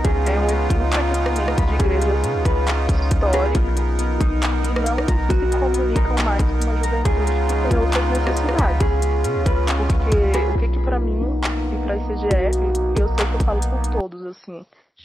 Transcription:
<<
  \new Staff \with { instrumentName = "Clean electric guitar" } { \time 4/4 \key b \lydian \tempo 4 = 137 gis'4. eis'4. r4 | gis'4. b'8 r4. gis'8 | eis'4. dis'4. r4 | fis'4. ais'8 r2 |
gis'4. eis'4. r4 | gis'4. b'8 r4. gis'8 | eis'4. dis'4. r4 | fis'4. ais'8 r2 | }
  \new Staff \with { instrumentName = "Harp" } { \time 4/4 \key b \lydian cis'8 cis'8 cis'8 eis'8 cis'8 cis'4 b''8 | cis'8 cis'8 cis'8 eis'8 cis'8 cis'4 b''8 | b8 b8 b8 dis'8 b8 b4 ais''8 | b8 b8 b8 dis'8 b8 b4 ais''8 |
cis'8 cis'8 cis'8 eis'8 cis'8 cis'4 b''8 | cis'8 cis'8 cis'8 eis'8 cis'8 cis'4 b''8 | r1 | r1 | }
  \new Staff \with { instrumentName = "Accordion" } { \time 4/4 \key b \lydian <dis' eis'>1~ | <dis' eis'>1~ | <dis' eis'>1~ | <dis' eis'>1 |
eis'1~ | eis'1 | dis'1~ | dis'1 | }
  \new Staff \with { instrumentName = "Accordion" } { \time 4/4 \key b \lydian << { b1~ | b1 | <b ais'>1~ | <b ais'>1 |
dis'1 | cis'1 | <ais b>1~ | <ais b>1 | } \\ { <cis gis>1~ | <cis gis>1 | r1 | r1 |
<cis gis>1~ | <cis gis>1 | r1 | r1 | } >> }
  \new Staff \with { instrumentName = "808-style bass" } { \clef bass \time 4/4 \key b \lydian cis,4. cis,2 cis,8 | cis,4 cis16 cis,16 cis,4 cis,8 cis,4 | b,,4. b,,2 b,,8 | b,,4. b,,4 b,,4. |
cis,4. cis,2 cis,8 | cis,4 cis16 cis,16 cis,4 cis,8 cis,4 | b,,1 | b,,4. b,,4 b,,4. | }
  \new DrumStaff \with { instrumentName = "Drums" } \drummode { \time 4/4 <hh bd>8 hh8 hh8 <hh bd>8 <hc hh>8 hh16 ss16 hh16 ss16 <hh bd>8 | <hh bd>8 hh8 hh8 <hh bd>8 <hc hh>8 <hh bd>8 <hh bd>8 <hh ss>8 | <hh bd>8 hh8 hh8 <hh bd>8 <hc hh>8 hh16 ss16 hh16 ss16 <hh bd>8 | <hh bd>8 hh8 hh8 <hh bd>8 <hc hh>8 <hh bd>8 hh8 hh8 |
<hh bd>8 hh8 hh8 <hh bd>8 <hc hh>8 hh16 ss16 hh16 ss16 <hh bd>8 | <hh bd>8 hh8 hh8 <hh bd>8 <hc hh>8 <hh bd>8 <hh bd>8 <hh ss>8 | r4 r4 hc4 r4 | <hh bd>8 hh8 hh8 <hh bd>8 <hc hh>8 <hh bd>8 hh8 hh8 | }
>>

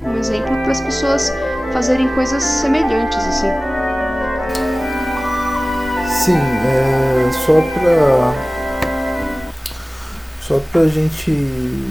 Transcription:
<<
  \new Staff \with { instrumentName = "Flute section" } { \time 3/4 \key c \major \tempo 4 = 152 e''8 c''8 g''4 e''4 | d''8 c''8 e''8 d''16 c''4~ c''16 | r4 g''8 f''8 e''8 d''8 | dis''4 d''8 c''8 dis''8 dis''8 |
g''4 d'''4 b''4 | a''4 g''4. r8 | e''8 c''8 g''4 e''8 d''8 | e''2~ e''8 r8 | }
  \new Staff \with { instrumentName = "Oboe" } { \time 3/4 \key c \major a'4 g'4 g'4~ | g'4 a'4 g'4 | f'8 a'8 g'2 | fis'2 a'4 |
b'2.~ | b'2. | c''4 c''8 b'8 a'4 | c''2 b'8 r8 | }
  \new Staff \with { instrumentName = "Clarinet" } { \time 3/4 \key c \major g'4 e'8 e'8 g'4 | g'4 c'4 e'4 | d'4 d'4 c'4 | b4 a4 c'4 |
d'2.~ | d'2. | c'4 c'4 d'4 | c'2 d'8 r8 | }
  \new Staff \with { instrumentName = "French horn section" } { \time 3/4 \key c \major << { c'4 c'4 c'4 | c'4 c'2 | d'2. | c'2 c'4 |
b2.~ | b2. | c'4 c'4 d'4 | c'2 b8 r8 | } \\ { e4 e4 e8 f8 | g4 g2 | a2. | a2 a4 |
g2.~ | g2. | g4 g4 a4 | g2 g8 r8 | } >> }
  \new Staff \with { instrumentName = "Bassoon" } { \clef bass \time 3/4 \key c \major c2 d4 | e2. | f2. | fis2. |
g2. | f2. | e2 f4 | g2~ g8 r8 | }
>>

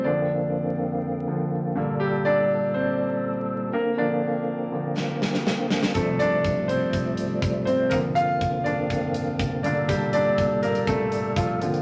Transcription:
<<
  \new Staff \with { instrumentName = "Grand piano" } { \time 4/4 \key g \dorian \tempo 4 = 122 <d' d''>2.~ <d' d''>8 r8 | <g g'>8 <d' d''>4 <c' c''>2 <bes bes'>8 | <d' d''>2.~ <d' d''>8 r8 | a'8 <d' d''>4 <c' c''>2 <c' c''>8 |
<bes bes'>8 <f' f''>4 <d' d''>2 <d' d''>8 | <g g'>8 <d' d''>4 <bes bes'>8 <a a'>4 <f f'>4 | }
  \new Staff \with { instrumentName = "Grand piano" } { \clef bass \time 4/4 \key g \dorian <f, d f>8 r2 <f, d f>8 r8 <g, d bes>8 | r1 | <bes, d f>4. <bes, d f>8 r2 | <f, c a>8 r2. r8 |
<f, d f>2.~ <f, d f>8 <g, d bes>8 | r2. r8 <bes, d f>8 | }
  \new Staff \with { instrumentName = "Tonewheel organ" } { \clef bass \time 4/4 \key g \dorian <f, d bes c'>2.~ <f, d bes c'>8 <bes, g a'>8~ | <bes, g a'>2.~ <bes, g a'>8 <d bes c'>8~ | <d bes c'>1 | <f g a>1 |
<f, d bes c'>2.~ <f, d bes c'>8 <bes, g a'>8~ | <bes, g a'>2.~ <bes, g a'>8 <d bes c'>8 | }
  \new DrumStaff \with { instrumentName = "Drums" } \drummode { \time 4/4 r4 r4 r4 r4 | r4 r4 r4 r4 | r4 r4 sn8 sn16 sn16 sn8 sn16 sn16 | <hh bd>8 hh8 <hh bd>8 hh8 <hh bd>8 hh8 <hh bd>8 hh8 |
<hh bd>8 hh8 <hh bd>8 hh8 <hh bd>8 hh8 <hh bd>8 hh8 | <hh bd>8 hh8 <hh bd>8 hh16 hh16 <hh bd>8 hh8 <hh bd>8 hh16 hh16 | }
>>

